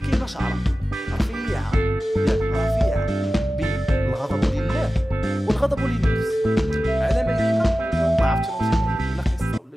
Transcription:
0.00 fingered electric bass G1, clean electric guitar D4 G4 B4
0.12 kick, snare, clap, closed hi-hat
0.26 muted clean electric guitar stroke
0.38 fingered electric bass B1, clean electric guitar D4 G4 B4, open hi-hat
0.53 muted clean electric guitar stroke
0.65 muted clean electric guitar stroke, kick, closed hi-hat
0.80 fingered electric bass G1, muted clean electric guitar stroke
0.91 clean electric guitar D4 G4 B4, open hi-hat
1.05 fingered electric bass E1, clean electric guitar D4 G4 B4, snare
1.18 muted clean electric guitar stroke, kick, snare, clap, closed hi-hat
1.32 clean electric guitar D4 G4 B4
1.44 fingered electric bass F#1, clean electric guitar D4 G4 B4, open hi-hat
1.59 muted clean electric guitar stroke
1.72 fingered electric bass G1, clean electric guitar C4 F4 A4, kick, closed hi-hat
1.76 vibraphone A4
2.00 vibraphone A4, muted clean electric guitar stroke, open hi-hat
2.15 fingered electric bass G2, clean electric guitar C4 F4 A4
2.26 fingered electric bass G1, muted clean electric guitar stroke, kick, snare, clap, closed hi-hat
2.40 clean electric guitar C4 F4 A4
2.53 fingered electric bass A1, clean electric guitar C4 F4 A4, vibraphone E5, open hi-hat
2.68 muted clean electric guitar stroke
2.80 vibraphone D5, muted clean electric guitar stroke, kick, closed hi-hat
2.94 fingered electric bass G1, clean electric guitar C4 F4 A4
3.08 fingered electric bass G2, clean electric guitar C4 F4 A4, open hi-hat
3.22 muted clean electric guitar stroke, snare
3.34 fingered electric bass C2, kick, snare, clap, closed hi-hat
3.49 muted clean electric guitar stroke
3.62 fingered electric bass F#1, clean electric guitar C4 F4 A4, open hi-hat
3.77 muted clean electric guitar stroke
3.88 fingered electric bass G1, clean electric guitar C4 F4 A4, vibraphone C5, kick, closed hi-hat
4.15 muted clean electric guitar stroke, open hi-hat
4.29 fingered electric bass G2, clean electric guitar C4 F4 A4
4.42 fingered electric bass G1, kick, snare, clap, closed hi-hat
4.57 clean electric guitar C4 F4 A4
4.69 fingered electric bass A1, clean electric guitar C4 F4 A4, open hi-hat
4.84 muted clean electric guitar stroke
4.96 muted clean electric guitar stroke, kick, closed hi-hat
5.10 fingered electric bass G1, clean electric guitar C4 F4 A4
5.23 fingered electric bass G2, clean electric guitar C4 F4 A4, open hi-hat
5.37 muted clean electric guitar stroke
5.50 fingered electric bass C2, kick, snare, clap, closed hi-hat
5.64 muted clean electric guitar stroke
5.76 fingered electric bass A1, clean electric guitar C4 G4 B4, open hi-hat
5.91 muted clean electric guitar stroke
6.03 clean electric guitar C4 G4 B4, vibraphone A4, kick, closed hi-hat
6.30 vibraphone A4, muted clean electric guitar stroke, open hi-hat
6.44 fingered electric bass A2, clean electric guitar C4 G4 B4
6.56 fingered electric bass D2, muted clean electric guitar stroke, kick, snare, clap, closed hi-hat
6.70 clean electric guitar C4 G4 B4
6.83 fingered electric bass C2, clean electric guitar C4 G4 B4, vibraphone E5, open hi-hat
6.99 muted clean electric guitar stroke
7.11 vibraphone E5, muted clean electric guitar stroke, kick, closed hi-hat
7.26 fingered electric bass A1, clean electric guitar C4 G4 B4
7.38 fingered electric bass A2, clean electric guitar C4 G4 B4, open hi-hat
7.52 muted clean electric guitar stroke, snare
7.63 muted clean electric guitar stroke, kick, snare, clap, closed hi-hat
7.79 clean electric guitar C4 G4 B4
7.92 fingered electric bass E2, clean electric guitar C4 G4 B4, open hi-hat
7.96 vibraphone E5
8.05 muted clean electric guitar stroke
8.18 fingered electric bass A1, clean electric guitar C4 G4 B4, kick, closed hi-hat
8.23 vibraphone G5
8.45 vibraphone A5, muted clean electric guitar stroke, open hi-hat
8.59 fingered electric bass A2, clean electric guitar C4 G4 B4
8.72 fingered electric bass A1, muted clean electric guitar stroke, kick, snare, clap, closed hi-hat
8.86 clean electric guitar C4 G4 B4
8.99 fingered electric bass C2, clean electric guitar C4 G4 B4, open hi-hat
9.13 muted clean electric guitar stroke
9.26 muted clean electric guitar stroke, kick, closed hi-hat
9.39 fingered electric bass A1, clean electric guitar C4 G4 B4
9.53 fingered electric bass A2, clean electric guitar C4 G4 B4, open hi-hat

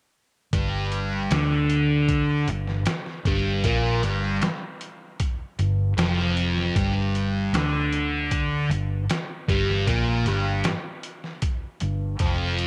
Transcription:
0.53 fingered electric bass G1, distorted electric guitar G2 G3, kick, closed hi-hat
0.92 closed hi-hat
1.31 fingered electric bass D2, distorted electric guitar D3 D4, snare, closed hi-hat
1.70 closed hi-hat
2.09 kick, closed hi-hat
2.48 fingered electric bass G1, distorted electric guitar G2, closed hi-hat
2.68 snare
2.86 snare, closed hi-hat
3.06 snare
3.25 fingered electric bass G1, distorted electric guitar G2 G3, kick, closed hi-hat
3.64 fingered electric bass A#1, distorted electric guitar A#2 A#3, kick, closed hi-hat
4.03 fingered electric bass G1, distorted electric guitar G2 G3, closed hi-hat
4.42 snare, closed hi-hat
4.81 closed hi-hat
5.20 kick, closed hi-hat
5.59 fingered electric bass G1, distorted electric guitar G2, closed hi-hat
5.97 fingered electric bass F1, distorted electric guitar F2 F3, snare, closed hi-hat
6.19 snare
6.37 closed hi-hat
6.58 snare
6.75 fingered electric bass G1, distorted electric guitar G2 G3, kick, closed hi-hat
7.15 closed hi-hat
7.53 fingered electric bass D2, distorted electric guitar D3 D4, snare, closed hi-hat
7.93 closed hi-hat
8.31 kick, closed hi-hat
8.69 fingered electric bass G1, distorted electric guitar G2, closed hi-hat
9.10 snare, closed hi-hat
9.48 fingered electric bass G1, distorted electric guitar G2 G3, kick, closed hi-hat
9.70 snare
9.87 fingered electric bass A#1, distorted electric guitar A#2 A#3, kick, closed hi-hat
10.26 fingered electric bass G1, distorted electric guitar G2 G3, closed hi-hat
10.64 snare, closed hi-hat
11.03 closed hi-hat
11.24 snare
11.42 kick, closed hi-hat
11.80 fingered electric bass G1, distorted electric guitar G2, closed hi-hat
12.19 fingered electric bass F1, distorted electric guitar F2 F3, kick, closed hi-hat
12.58 closed hi-hat

